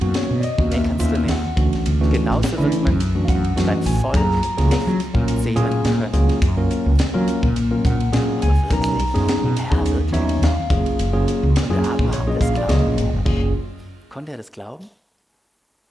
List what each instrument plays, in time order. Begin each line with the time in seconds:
0.01 fretless electric bass F#2, tine electric piano D#3 A#3 B3 C#4 F#4, ride
0.14 tine electric piano C#5, snare, hi-hat pedal, ride
0.31 fretless electric bass B2
0.40 tine electric piano D5 D#5, hi-hat pedal, ride
0.58 fretless electric bass D#2, tine electric piano D#3 A#3 B3 C#4 F#4, kick
0.71 tine electric piano E5, hi-hat pedal, ride
0.99 fretless electric bass D#2, tine electric piano D#3 A#3 B3 C#4 F4 E5, hi-hat pedal, ride
1.15 ride
1.28 fretless electric bass D#2, tine electric piano F#5, snare, hi-hat pedal, ride
1.56 fretless electric bass D2, tine electric piano E3 A3 C#4 D4 F#4, kick, hi-hat pedal, ride
1.73 muted fretless electric bass stroke, snare, ride
1.86 fretless electric bass D2, hi-hat pedal, ride
2.01 tine electric piano E3 A3 C#4 D4 F#4, snare
2.14 hi-hat pedal, ride
2.31 fretless electric bass A1, snare
2.43 snare, hi-hat pedal, ride
2.57 fretless electric bass D3, tine electric piano E3 A3 C#4 D4 E4
2.72 hi-hat pedal, ride
2.87 fretless electric bass F#2, kick
3.00 hi-hat pedal, ride
3.15 tine electric piano E3 A3 C#4 D4 F#4
3.25 fretless electric bass F#2, tine electric piano F5, kick, hi-hat pedal, ride
3.29 tine electric piano F#5
3.44 ride
3.56 fretless electric bass F#2, tine electric piano E3 A3 C#4 D4 F#4, snare, hi-hat pedal, ride
3.85 fretless electric bass A1, tine electric piano G#5, hi-hat pedal, ride
4.02 muted fretless electric bass stroke
4.13 fretless electric bass F#2, tine electric piano F#3 A#3 C#4 F4 G#4 A#5, kick, hi-hat pedal, ride
4.31 snare
4.43 hi-hat pedal, ride
4.57 fretless electric bass C#2, tine electric piano F#3 A#3 C#4 F4 G#4, snare, ride
4.71 snare, hi-hat pedal, ride
4.87 fretless electric bass F#3
5.00 hi-hat pedal, ride
5.14 fretless electric bass A#2, tine electric piano F#3 A#3 C#4 F4 A#4, kick
5.28 hi-hat pedal, ride
5.56 fretless electric bass A#2, tine electric piano F#3 A#3 C#4 F4 G#4, hi-hat pedal, ride
5.71 ride
5.85 fretless electric bass A#2, snare, hi-hat pedal, ride
6.13 fretless electric bass C#2, tine electric piano F#3 A#3 C#4 F4 G#4, hi-hat pedal, ride
6.29 muted fretless electric bass stroke, snare, ride
6.42 fretless electric bass F#2, kick, hi-hat pedal, ride
6.57 tine electric piano F#3 A#3 C#4 F4 A#4
6.71 hi-hat pedal, ride
6.86 fretless electric bass C#2
6.99 snare, hi-hat pedal, ride
7.14 tine electric piano F#3 A#3 C#4 F4 A#4, fretless electric bass F#3
7.28 hi-hat pedal, ride
7.43 fretless electric bass A#2, kick
7.56 hi-hat pedal, ride
7.71 tine electric piano F#3 A#3 C#4 F4 A#4
7.85 fretless electric bass A#2, tine electric piano F#5, kick, hi-hat pedal, ride
8.00 ride
8.13 fretless electric bass A#2, tine electric piano F#3 A#3 C#4 F4 G#4, snare, hi-hat pedal, ride
8.42 fretless electric bass C#2, tine electric piano G#5, hi-hat pedal, ride
8.58 muted fretless electric bass stroke
8.70 fretless electric bass B1, tine electric piano F#3 B3 C#4 D#4 A#4 A#5, kick, hi-hat pedal, ride
8.87 snare
8.99 hi-hat pedal, ride
9.14 fretless electric bass F#2, tine electric piano F#3 B3 C#4 D#4 G#4, snare, ride
9.28 snare, hi-hat pedal, ride
9.44 fretless electric bass B2
9.56 hi-hat pedal, ride
9.71 fretless electric bass D#2, tine electric piano F#3 B3 C#4 D#4 G#4, kick
9.86 hi-hat pedal, ride
10.13 fretless electric bass D#2, tine electric piano F#3 B3 C#4 D#4 C#5 E5, hi-hat pedal, ride
10.29 ride
10.42 fretless electric bass D#2, tine electric piano F5, snare, hi-hat pedal, ride
10.70 fretless electric bass F#1, tine electric piano F#3 A#3 C#4 F4 G#4, kick, hi-hat pedal, ride
10.86 muted fretless electric bass stroke, ride
10.99 fretless electric bass F#1, hi-hat pedal, ride
11.13 tine electric piano F#3 A#3 C#4 F4 G#4
11.28 hi-hat pedal, ride
11.43 fretless electric bass C#2
11.56 snare, hi-hat pedal, ride
11.70 fretless electric bass F#2, tine electric piano F#3 A#3 C#4 F4 G#4
11.84 hi-hat pedal, ride
11.99 fretless electric bass A#1, kick
12.12 tine electric piano C#5, hi-hat pedal, ride
12.27 tine electric piano F#3 A#3 C#4 F4 G#4 D#5
12.41 fretless electric bass A#1, tine electric piano F5, kick, hi-hat pedal, ride
12.56 tine electric piano D5, ride
12.68 fretless electric bass C#2, tine electric piano F#3 A#3 C#4 F4 G#4 D#5, snare, hi-hat pedal, ride
12.85 fretless electric bass A#1
12.98 fretless electric bass G#1, hi-hat pedal, ride
13.14 fretless electric bass F#1
13.25 fretless electric bass F#1, tine electric piano F#3 A#3 C#4 F4 G#4, kick, crash